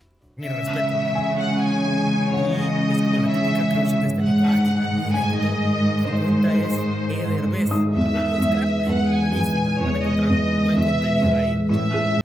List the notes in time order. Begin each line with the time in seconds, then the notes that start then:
0.45 C#3 E3 G#3 G#4 C#5 E5
1.15 G#5
1.39 F#5
1.63 G#5
2.33 C#5 F#5
2.56 D#5
3.27 E5
4.19 G#2 D#3 G#3 G#4 D#5 F#5
5.14 G#5
5.38 D#5
6.08 C5
7.71 D#4 D#6
7.95 E2 E3 G#3 G#4 B4 E5
8.42 E2
8.89 E2 B4 F#5
9.13 G#5
9.36 E2
9.83 E2 C#5
10.07 D#5
10.30 E2
10.77 E2 E5
11.24 E2
11.70 A2 C#4 E4 C#5 E5
11.94 G#3 G#4